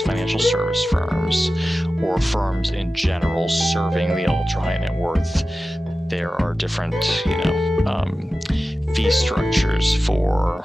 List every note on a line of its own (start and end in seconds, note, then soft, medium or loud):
0.04 0.79 A1 medium
0.04 0.54 A2 medium
0.04 3.06 C#4 soft
0.04 0.39 E4 soft
0.04 0.39 A4 soft
0.39 0.91 A4 soft
0.39 0.91 B4 loud
0.57 1.06 A2 medium
0.91 1.08 E2 medium
0.91 1.09 A4 loud
1.09 2.01 E2 medium
1.09 1.59 A2 medium
1.09 1.27 A4 medium
1.27 1.45 F#4 medium
1.46 1.99 A4 medium
1.64 2.13 A2 medium
1.97 3.91 E4 soft
2.16 2.90 A1 medium
2.16 2.66 A2 medium
2.52 3.21 E5 soft
2.68 3.18 A2 medium
3.03 3.20 E2 medium
3.03 4.11 G4 soft
3.21 4.12 E2 medium
3.21 3.71 A2 medium
3.21 3.57 E5 medium
3.60 3.94 G5 medium
3.75 4.25 A2 medium
3.92 4.10 C5 medium
4.10 4.31 G4 soft
4.10 4.28 E5 medium
4.27 5.01 A1 medium
4.27 4.77 A2 medium
4.27 4.63 G5 medium
4.63 5.34 C#5 soft
4.63 6.22 E5 medium
4.81 5.30 A2 medium
5.15 5.31 E2 medium
5.15 6.38 G4 soft
5.33 6.24 E2 medium
5.33 5.83 A2 medium
5.33 6.20 C#5 soft
5.86 6.36 A2 medium
6.21 6.38 C#5 soft
6.39 7.13 A1 loud
6.39 6.89 A2 medium
6.75 6.91 C#5 soft
6.91 7.42 A2 medium
6.91 7.10 A4 medium
6.91 7.09 C#5 medium
7.08 7.27 G4 medium
7.08 7.26 B4 medium
7.25 7.42 E2 medium
7.25 8.49 C#4 soft
7.25 7.45 E4 medium
7.25 7.44 A4 medium
7.45 7.74 E2 medium
7.45 7.95 A2 medium
7.45 7.79 A4 medium
7.79 7.96 G2 medium
7.98 8.29 F#2 medium
7.98 8.48 A2 medium
8.31 8.49 E2 medium
8.31 8.49 E5 soft
8.50 9.24 D2 medium
8.50 9.00 D3 medium
8.88 9.03 A4 soft
9.04 9.54 D3 medium
9.04 9.22 A4 medium
9.04 9.21 C5 medium
9.20 9.39 F#4 medium
9.20 9.37 B4 medium
9.37 9.53 A1 medium
9.37 9.56 E4 medium
9.37 9.56 A4 medium
9.41 10.58 D4 soft
9.57 10.46 A1 loud
9.57 10.07 D3 medium
9.57 9.92 A4 loud
10.11 10.58 D3 medium
10.46 10.58 A4 soft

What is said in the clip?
financial service firms or firms in general serving the ultra high net worth there are different, you know, um, fee structures for